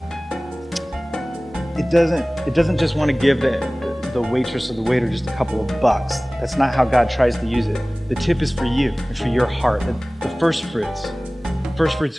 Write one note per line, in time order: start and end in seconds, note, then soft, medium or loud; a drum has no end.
0.00 0.87 D#2 loud
0.00 0.11 G5 medium
0.10 0.31 G#5 loud
0.10 cowbell medium
0.10 high conga soft
0.10 maracas soft
0.31 1.10 F#3 medium
0.31 1.10 C#4 medium
0.31 1.11 F4 medium
0.31 0.52 F#5 medium
0.31 cowbell loud
0.31 high conga soft
0.31 low agogo loud
0.31 maracas medium
0.51 0.72 A#4 medium
0.51 high conga soft
0.51 maracas medium
0.72 0.93 C#5 medium
0.72 cowbell medium
0.72 high conga medium
0.72 low agogo medium
0.72 maracas medium
0.92 1.51 D2 medium
0.92 1.08 F5 medium
0.92 high conga soft
0.92 low agogo medium
0.92 maracas soft
1.10 1.92 F#3 medium
1.10 1.93 B3 medium
1.10 1.93 C4 medium
1.10 1.12 F5 medium
1.10 high conga soft
1.10 maracas medium
1.14 1.93 E4 medium
1.14 1.34 F#5 loud
1.14 cowbell loud
1.34 1.55 A4 medium
1.34 high conga soft
1.34 maracas medium
1.54 2.52 C#2 loud
1.54 1.75 C5 medium
1.54 cowbell medium
1.54 high conga medium
1.54 low agogo loud
1.54 maracas medium
1.75 1.96 E5 medium
1.75 high conga medium
1.75 maracas soft
1.96 2.17 F5 loud
1.96 cowbell loud
1.96 high conga soft
1.96 low agogo medium
1.96 maracas medium
2.16 2.37 D#5 medium
2.16 high conga soft
2.16 low agogo loud
2.16 maracas medium
2.37 2.58 C#5 medium
2.37 cowbell medium
2.37 high conga loud
2.37 maracas medium
2.58 3.16 G#1 loud
2.58 2.86 F3 medium
2.58 2.86 A#3 medium
2.58 2.87 D#4 medium
2.58 2.79 C5 medium
2.58 high conga soft
2.58 maracas soft
2.79 3.00 A#4 medium
2.79 cowbell loud
2.79 high conga soft
2.79 low conga medium
2.79 low agogo loud
2.79 maracas medium
2.99 3.20 C5 loud
2.99 high conga soft
2.99 low agogo medium
3.20 4.18 D2 loud
3.20 3.41 B4 medium
3.20 cowbell medium
3.20 high conga medium
3.20 low timbale medium
3.20 low agogo medium
3.20 maracas medium
3.41 3.62 C#5 loud
3.41 cowbell medium
3.41 high conga soft
3.41 maracas soft
3.61 3.89 F3 medium
3.61 3.89 G#3 soft
3.61 3.90 C4 medium
3.61 3.82 C5 medium
3.61 cowbell loud
3.61 high conga soft
3.61 low agogo loud
3.61 maracas medium
3.82 4.03 C#5 loud
3.82 high conga soft
4.03 4.24 D5 medium
4.03 cowbell medium
4.03 high conga medium
4.03 low agogo medium
4.03 maracas medium
4.23 4.82 G1 medium
4.23 4.62 F5 medium
4.23 high conga soft
4.23 low agogo loud
4.23 maracas soft
4.44 5.23 D#3 medium
4.44 5.24 F3 medium
4.44 5.24 B3 medium
4.44 cowbell loud
4.44 high conga soft
4.44 maracas medium
4.65 high conga soft
4.85 5.83 C2 loud
4.85 cowbell medium
4.85 high conga medium
4.85 low agogo loud
4.85 maracas medium
5.06 high conga medium
5.06 maracas soft
5.27 5.48 G5 medium
5.27 cowbell loud
5.27 low agogo medium
5.27 maracas medium
5.48 5.76 D#3 medium
5.48 5.76 G3 medium
5.48 5.77 A#3 medium
5.48 5.69 A#4 medium
5.48 high conga soft
5.48 low agogo loud
5.48 maracas medium
5.69 5.90 D#5 medium
5.69 cowbell medium
5.69 high conga loud
5.69 maracas medium
5.90 6.48 C2 medium
5.90 6.10 G5 loud
5.90 high conga soft
5.90 maracas soft
6.10 6.31 F5 medium
6.10 cowbell loud
6.10 high conga soft
6.10 low conga medium
6.10 low agogo loud
6.10 maracas medium
6.31 6.51 E5 medium
6.31 high conga soft
6.31 low conga medium
6.31 low agogo medium
6.51 7.48 C2 loud
6.51 6.72 D#5 medium
6.51 cowbell medium
6.51 high conga medium
6.51 low agogo medium
6.51 maracas medium
6.72 6.93 C#5 medium
6.72 cowbell medium
6.72 high conga soft
6.72 maracas soft
6.93 7.51 C5 medium
6.93 cowbell loud
6.93 high conga soft
6.93 low agogo loud
6.93 maracas medium
7.13 high conga soft
7.34 cowbell medium
7.34 high conga medium
7.34 low agogo medium
7.34 maracas medium
7.54 8.12 G#1 loud
7.54 8.54 E3 medium
7.54 8.54 G#3 soft
7.54 8.54 A#3 medium
7.54 high conga soft
7.54 low agogo loud
7.54 maracas soft
7.75 cowbell loud
7.75 high conga soft
7.75 maracas medium
7.95 high conga soft
7.95 maracas medium
8.16 9.13 F1 loud
8.16 cowbell medium
8.16 high conga medium
8.16 low timbale medium
8.16 low agogo loud
8.16 maracas medium
8.37 high conga medium
8.37 maracas soft
8.57 9.16 A#4 medium
8.57 9.16 F5 medium
8.57 9.16 G5 medium
8.57 9.16 A#5 medium
8.57 cowbell loud
8.57 high conga soft
8.57 low agogo medium
8.57 maracas medium
8.78 high conga soft
8.78 low agogo loud
8.98 cowbell medium
8.98 high conga loud
8.98 maracas medium
9.18 9.77 C2 loud
9.18 9.47 D#3 medium
9.18 9.47 G3 medium
9.18 9.47 G#3 medium
9.18 9.47 A#3 medium
9.18 9.58 G#4 medium
9.18 9.58 D#5 medium
9.18 9.58 F5 medium
9.18 9.58 G#5 medium
9.18 high conga soft
9.18 maracas soft
9.39 cowbell loud
9.39 high conga soft
9.39 low conga medium
9.39 low agogo loud
9.39 maracas medium
9.60 high conga soft
9.60 low conga medium
9.60 low agogo medium
9.60 maracas medium
9.80 10.78 D2 loud
9.80 cowbell medium
9.80 high conga medium
9.80 low timbale medium
9.80 low agogo medium
9.80 maracas medium
10.02 cowbell medium
10.02 high conga soft
10.02 maracas soft
10.21 10.50 F3 medium
10.21 10.50 G#3 medium
10.21 10.50 C4 medium
10.21 10.81 G#4 medium
10.21 10.81 D5 medium
10.21 10.81 F5 medium
10.21 10.80 G#5 medium
10.21 cowbell loud
10.21 high conga soft
10.21 low agogo loud
10.21 maracas medium
10.43 high conga soft
10.43 maracas medium
10.62 cowbell medium
10.62 high conga loud
10.62 low agogo medium
10.62 maracas medium
10.83 11.41 G1 medium
10.83 11.22 G4 medium
10.83 11.22 B4 medium
10.83 11.22 D5 medium
10.83 11.22 G5 loud
10.83 high conga soft
10.83 low agogo loud
10.83 maracas soft
11.03 11.63 F3 medium
11.03 11.63 A3 medium
11.03 11.63 B3 medium
11.03 cowbell loud
11.03 high conga soft
11.03 maracas medium
11.24 high conga soft
11.24 maracas medium
11.44 12.01 C2 loud
11.44 cowbell medium
11.44 high conga medium
11.44 low timbale medium
11.44 low agogo loud
11.44 maracas medium
11.65 high conga medium
11.65 high timbale medium
11.65 maracas soft
11.85 12.01 C5 medium
11.85 12.01 D#5 medium
11.85 12.01 G5 medium
11.85 12.01 C6 loud
11.85 cowbell loud
11.85 low agogo medium